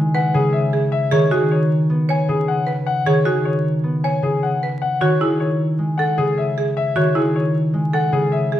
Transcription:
Already playing: harp C#3 D#3 G#3
0.14 marimba B4, grand piano F#5
0.34 harp C#3, grand piano G#4
0.53 grand piano E5
0.73 marimba G#4
0.92 grand piano E5
1.12 harp D#3, marimba G#4, grand piano C#5
1.31 marimba F#4, grand piano G#4
1.51 grand piano C#5
1.90 harp B3
2.09 marimba C#5, grand piano G#5
2.28 harp C#3, grand piano G#4
2.48 grand piano F#5
2.67 marimba B4
2.86 grand piano F#5
3.06 harp D#3, marimba G#4, grand piano C#5
3.25 marimba F#4, grand piano G#4
3.45 grand piano C#5
3.84 harp B3
4.04 marimba C#5, grand piano G#5
4.22 harp C#3, grand piano G#4
4.43 grand piano F#5
4.63 marimba B4
4.82 grand piano F#5
5.01 harp D#3, marimba F#4, grand piano C#5
5.20 marimba E4, grand piano G#4
5.40 grand piano C#5
5.79 harp G#3
5.98 marimba A4, grand piano F#5
6.18 harp C#3, grand piano G#4
6.38 grand piano E5
6.58 marimba G#4
6.77 grand piano E5
6.95 harp D#3, marimba F#4, grand piano C#5
7.15 marimba E4, grand piano G#4
7.36 grand piano C#5
7.74 harp G#3
7.93 marimba A4, grand piano F#5
8.12 harp C#3, grand piano G#4
8.32 grand piano E5
8.52 marimba G#4

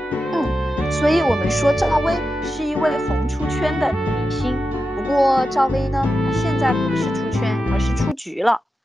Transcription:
Already playing: fingered electric bass F#1, mandolin A3 D4 A4 F#5, nylon-string guitar D4 F#4 A4, trumpet B4
0.11 nylon-string guitar D3 A3 D4 F#4 A4, mandolin A4, trumpet C5
0.45 fingered electric bass C2, mandolin D4, nylon-string guitar D4 F#4 A4
0.77 fingered electric bass D2, nylon-string guitar D3 A3 D4 F#4 A4, mandolin A3 F#5
0.81 trumpet D5
1.10 nylon-string guitar D4 F#4 A4, mandolin A4
1.28 fingered electric bass F#2
1.43 fingered electric bass A1, nylon-string guitar D3 A3 D4 F#4 A4, mandolin D4, trumpet D5
1.76 fingered electric bass F#1, mandolin A4
2.09 nylon-string guitar A3 D4 F#4 A4, mandolin D4
2.13 trumpet B4
2.42 nylon-string guitar D4 F#4 A4, mandolin F#5
2.74 nylon-string guitar D3 A3 D4 F#4 A4, mandolin A4, trumpet A4
3.07 fingered electric bass C2, mandolin D4, nylon-string guitar D4 F#4 A4
3.39 fingered electric bass D2, nylon-string guitar D3 A3 D4 F#4 A4, mandolin A3 F#5
3.44 trumpet F#4
3.73 nylon-string guitar D4 F#4 A4, mandolin A4
3.92 fingered electric bass F#2, trumpet A4
4.05 fingered electric bass A1, nylon-string guitar D3 A3 D4 F#4 A4, mandolin D4
4.38 fingered electric bass F#1, trumpet F#4, mandolin A4
4.71 nylon-string guitar A3 D4 F#4 A4, mandolin D4, trumpet F#4
5.05 nylon-string guitar D4 F#4 A4, mandolin F#5
5.36 nylon-string guitar D3 A3 D4 F#4 A4, mandolin A4
5.69 fingered electric bass G1, mandolin D4, nylon-string guitar D4 F#4 A4
6.01 fingered electric bass A1, nylon-string guitar A2 E3 G3 C4 E4 A4, felt piano G3 C4 E4 A4, mandolin G3
6.06 trumpet A4
6.34 fingered electric bass A1, nylon-string guitar G3 C4 E4 A4, mandolin C5
6.53 felt piano G3 C4 E4 A4
6.68 nylon-string guitar A2 E3 G3 C4 E4 A4, trumpet C5, mandolin E5
6.89 trumpet B4
7.01 nylon-string guitar G3 C4 E4 A4, mandolin E4, trumpet A4
7.33 fingered electric bass A2, nylon-string guitar G3 C4 E4 A4, trumpet G4, mandolin C5
7.66 fingered electric bass B1, felt piano G3 C4 E4 G4, nylon-string guitar G3 C4 E4 A4, mandolin E5
7.98 fingered electric bass A1, nylon-string guitar A2 E3 G3 C4 E4 A4, mandolin C5

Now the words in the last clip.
嗯，所以我们说赵薇是一位红出圈的女明星。不过赵薇呢，她现在不是出圈，而是出局了。